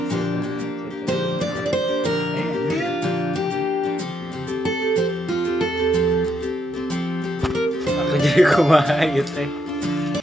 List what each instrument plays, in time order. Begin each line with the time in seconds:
Already playing: steel-string acoustic guitar C4 D4 A#4
0.10 steel-string acoustic guitar A#2 D3 F3 A#3 D4 G4, shaker
0.42 steel-string acoustic guitar F3 A#3 D4 G4
0.59 steel-string acoustic guitar F3 A#3 D4 G4, shaker
0.90 steel-string acoustic guitar F3 A#3 D4 G4
1.07 steel-string acoustic guitar A#2 D3 F3 A#3 D4 G4 C5, shaker
1.39 steel-string acoustic guitar F3 A#3 D4 G4 D5
1.55 steel-string acoustic guitar F3 A#3 D4 G4, shaker
1.66 steel-string acoustic guitar D5
1.73 steel-string acoustic guitar C5
1.87 steel-string acoustic guitar F3 A#3 D4 G4
2.04 steel-string acoustic guitar A#2 D3 F3 A#3 D4 G4 A#4, shaker
2.37 steel-string acoustic guitar F3 A#3 D4 G4
2.53 steel-string acoustic guitar F3 A#3 D4 G4
2.70 steel-string acoustic guitar F4
2.85 steel-string acoustic guitar F3 A#3 D4 G4
3.02 steel-string acoustic guitar A#2 D3 F3 A#3 D4 G4, shaker
3.33 steel-string acoustic guitar F3 A#3 D4 G4
3.50 steel-string acoustic guitar F3 A#3 D4 G4, shaker
3.83 steel-string acoustic guitar F3 A#3 D4 G4
3.99 steel-string acoustic guitar F3 C4 G4 A4, shaker
4.32 steel-string acoustic guitar F3 C4 G4 A4
4.47 steel-string acoustic guitar C4 G4 A4, shaker
4.65 steel-string acoustic guitar A4
4.80 steel-string acoustic guitar C4 G4 A4
4.96 steel-string acoustic guitar F3 C4 G4 A4 C5, shaker
5.28 steel-string acoustic guitar F3 C4 F4 G4 A4
5.44 steel-string acoustic guitar C4 G4 A4, shaker
5.61 steel-string acoustic guitar A4
5.77 steel-string acoustic guitar C4 G4 A4
5.94 steel-string acoustic guitar F3 C4 G4 A4, shaker
6.10 shaker
6.24 steel-string acoustic guitar F3 C4 G4 A4
6.40 steel-string acoustic guitar C4 G4 A4, shaker
6.74 steel-string acoustic guitar C4 G4 A4
6.90 steel-string acoustic guitar F3 C4 G4 A4, shaker
7.22 steel-string acoustic guitar F3 C4 G4 A4
7.39 steel-string acoustic guitar C4 G4 A4, shaker
7.55 steel-string acoustic guitar A#4, shaker
7.71 steel-string acoustic guitar C4 G4 A4
7.87 steel-string acoustic guitar D3 F3 D4 F4 A4 C5, shaker
8.19 steel-string acoustic guitar F3 D4 F4 A4 D5
8.36 steel-string acoustic guitar D4 F4 A4, shaker
8.52 steel-string acoustic guitar F5
8.69 steel-string acoustic guitar D4 F4 A4
8.85 steel-string acoustic guitar D3 F3 D4 F4 A4, shaker
9.18 steel-string acoustic guitar F3 D4 F4 A4
9.33 steel-string acoustic guitar D4 F4 A4, shaker
9.66 steel-string acoustic guitar D4 F4 A4
9.82 steel-string acoustic guitar D3 F3 D4 F4 A4, shaker
10.14 steel-string acoustic guitar F3 D4 F4 A4 D5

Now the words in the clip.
bisa ta cara yeuna. Tah, eh anjing sakit anjing. Kudu ya. aku jadi kumaha ieu teh